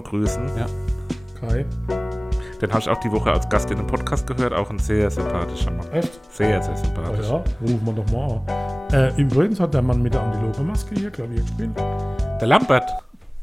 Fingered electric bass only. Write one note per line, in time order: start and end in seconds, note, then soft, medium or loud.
0.27 1.46 F#1 medium
1.51 2.49 A#1 medium
3.15 3.48 A#1 medium
3.56 4.75 B1 medium
4.79 5.19 C#2 medium
5.19 5.53 B1 medium
5.61 5.78 A1 medium
6.43 7.78 G1 medium
8.08 8.75 F#1 medium
8.90 9.24 A1 medium
9.72 10.13 F#1 medium
10.13 11.32 G1 medium
11.38 11.71 A1 medium
11.79 12.12 G1 medium
12.19 12.36 F#1 medium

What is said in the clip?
grüßen. Ja. Kai. Den habe ich auch die Woche als Gast in einem Podcast gehört. Auch ein sehr sympathischer Mann. Echt? Sehr, sehr Oh sympathisch. ja, rufen wir doch mal an. Äh, übrigens hat der Mann mit der Antilope-Maske hier Klavier gespielt. Der Lambert.